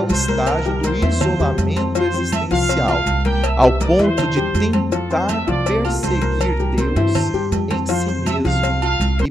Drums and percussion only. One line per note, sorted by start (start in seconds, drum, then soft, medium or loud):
0.09 cowbell medium
0.09 high conga medium
0.09 low agogo medium
0.09 maracas medium
0.28 cowbell medium
0.28 high conga medium
0.28 maracas soft
0.46 cowbell loud
0.46 high conga soft
0.46 low agogo loud
0.46 claves medium
0.46 maracas medium
0.65 high conga soft
0.65 maracas soft
0.84 cowbell medium
0.84 high conga loud
0.84 low agogo medium
0.84 maracas medium
1.02 cowbell medium
1.02 high conga loud
1.02 low agogo medium
1.02 maracas soft
1.21 cowbell loud
1.21 high conga soft
1.21 low conga medium
1.21 low agogo loud
1.21 claves medium
1.21 maracas medium
1.40 high conga soft
1.40 low conga medium
1.40 maracas soft
1.58 cowbell medium
1.58 high conga medium
1.58 low agogo medium
1.58 maracas medium
1.77 cowbell medium
1.77 high conga medium
1.77 low agogo loud
1.77 claves medium
1.77 maracas soft
1.95 cowbell loud
1.95 high conga soft
1.95 maracas medium
2.14 high conga soft
2.14 maracas soft
2.32 cowbell medium
2.32 high conga loud
2.32 low agogo loud
2.32 claves medium
2.32 maracas medium
2.51 cowbell medium
2.51 high conga soft
2.51 maracas soft
2.69 cowbell loud
2.69 high conga soft
2.69 low agogo medium
2.69 maracas medium
2.88 high conga soft
2.88 low agogo loud
2.88 claves medium
2.88 maracas soft
3.06 cowbell medium
3.06 high conga medium
3.06 low agogo medium
3.06 maracas medium
3.25 cowbell medium
3.25 high conga medium
3.25 maracas soft
3.44 cowbell loud
3.44 high conga soft
3.44 low agogo loud
3.44 claves medium
3.44 maracas medium
3.62 high conga soft
3.62 maracas soft
3.81 cowbell medium
3.81 high conga loud
3.81 low agogo medium
3.81 maracas medium
3.99 cowbell medium
3.99 high conga loud
3.99 low agogo medium
3.99 maracas soft
4.18 cowbell loud
4.18 high conga soft
4.18 low conga medium
4.18 low agogo loud
4.18 claves medium
4.18 maracas medium
4.36 high conga soft
4.36 low conga medium
4.36 maracas soft
4.55 cowbell medium
4.55 high conga medium
4.55 low timbale medium
4.55 low agogo medium
4.55 maracas medium
4.73 cowbell medium
4.73 high conga medium
4.73 low agogo loud
4.73 claves medium
4.73 maracas soft
4.92 cowbell loud
4.92 maracas medium
5.10 high conga soft
5.10 maracas soft
5.29 cowbell medium
5.29 high conga loud
5.29 low agogo loud
5.29 claves medium
5.29 maracas medium
5.48 cowbell medium
5.48 high conga soft
5.48 maracas soft
5.66 cowbell loud
5.66 high conga soft
5.66 low agogo medium
5.66 maracas medium
5.85 high conga soft
5.85 low agogo loud
5.85 claves medium
5.85 maracas soft
6.03 cowbell medium
6.03 high conga medium
6.03 low timbale medium
6.03 low agogo medium
6.03 maracas medium
6.22 cowbell medium
6.22 high conga medium
6.22 maracas soft
6.41 cowbell loud
6.41 high conga soft
6.41 low agogo loud
6.41 claves medium
6.41 maracas medium
6.59 high conga soft
6.59 maracas soft
6.78 cowbell medium
6.78 high conga loud
6.78 low agogo medium
6.78 maracas medium
6.96 cowbell medium
6.96 high conga loud
6.96 low agogo medium
6.96 maracas soft
7.15 cowbell loud
7.15 high conga soft
7.15 low conga medium
7.15 low agogo loud
7.15 claves medium
7.15 maracas medium
7.34 high conga soft
7.34 maracas soft
7.52 cowbell medium
7.52 high conga medium
7.52 low timbale medium
7.52 low agogo medium
7.52 maracas medium
7.71 cowbell medium
7.71 high conga medium
7.71 low agogo loud
7.71 claves medium
7.71 maracas soft
7.89 cowbell loud
7.89 high conga soft
7.89 maracas medium
8.08 high conga soft
8.08 maracas soft
8.26 cowbell medium
8.26 high conga loud
8.26 low agogo loud
8.26 claves medium
8.26 maracas medium
8.45 cowbell medium
8.45 high conga soft
8.45 maracas soft
8.63 cowbell loud
8.63 high conga soft
8.63 low agogo medium
8.63 maracas medium
8.82 high conga soft
8.82 low agogo loud
8.82 claves medium
8.82 maracas soft
9.01 cowbell medium
9.01 high conga medium
9.01 low agogo medium
9.01 maracas medium
9.19 cowbell medium
9.19 high conga medium
9.19 maracas soft